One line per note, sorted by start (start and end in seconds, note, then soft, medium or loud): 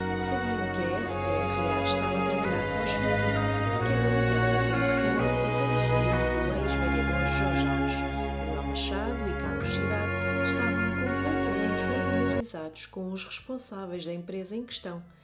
0.00 1.06 F#1 medium
0.00 0.91 F#2 soft
0.00 1.06 F#2 soft
0.00 1.07 A#3 soft
0.00 1.07 D#4 soft
0.00 1.08 F#4 medium
0.00 1.09 F#4 soft
0.00 0.12 A#4 soft
0.00 1.06 A#4 soft
0.00 1.04 C#5 soft
0.00 1.09 F#5 soft
0.14 0.62 B4 soft
0.62 2.42 C#5 medium
0.92 3.77 F#2 soft
0.97 3.79 B3 soft
1.01 3.82 F4 soft
1.06 2.46 G#4 medium
1.06 3.76 C#5 soft
1.06 2.45 F5 soft
1.10 2.44 F#1 medium
1.10 2.44 F#2 soft
1.10 3.82 C#4 soft
1.10 1.55 C#5 medium
1.57 2.02 B4 medium
2.03 2.47 A#4 medium
2.45 3.82 G#1 medium
2.45 3.83 G#2 medium
2.45 3.83 G#4 medium
2.45 3.38 B4 medium
2.45 3.82 D#5 medium
2.45 3.80 F5 medium
3.36 3.81 D#4 medium
3.64 5.15 A#2 medium
3.68 5.17 C#4 soft
3.73 5.10 F#4 soft
3.78 5.21 C#5 soft
3.82 5.17 A#1 medium
3.82 5.17 A#2 medium
3.82 5.18 C#4 medium
3.82 4.76 F#4 medium
3.82 5.18 C#5 medium
3.82 5.18 F#5 medium
4.74 5.00 F4 medium
4.98 5.21 F#4 medium
5.02 6.56 B2 medium
5.07 6.58 B3 soft
5.11 6.60 F#4 soft
5.16 6.14 G#4 medium
5.16 6.61 B4 medium
5.16 6.63 D#5 soft
5.20 6.61 B1 medium
5.20 6.61 B2 medium
5.20 6.61 D#4 medium
5.20 6.61 B4 medium
5.20 6.62 D#5 medium
6.13 6.46 F#4 medium
6.43 9.56 C#3 soft
6.47 9.59 G#3 soft
6.52 9.51 C#4 soft
6.57 9.36 C#3 soft
6.57 9.55 C#5 soft
6.57 9.36 F5 medium
6.61 9.36 C#2 medium
6.61 9.41 C#4 medium
6.61 8.05 F4 medium
6.61 9.37 G#4 soft
6.61 8.81 G#5 medium
9.11 9.62 C#4 medium
9.43 12.29 F#2 soft
9.47 12.40 A#3 soft
9.52 12.40 C#4 soft
9.56 12.40 C#5 soft
9.61 12.40 F#1 medium
9.61 11.03 F#2 medium
9.61 12.40 F#2 soft
9.61 11.04 C#4 medium
9.61 11.09 F4 medium
9.61 11.04 A#4 soft
9.61 11.04 C#5 soft
11.07 12.40 C#4 soft
11.07 12.40 F#4 medium
11.07 12.40 A#4 medium
11.07 12.40 C#5 medium
11.07 11.51 F#5 medium
11.54 12.00 D#5 medium
12.01 12.40 C#5 medium
12.31 12.40 F#2 medium
12.35 12.40 B3 soft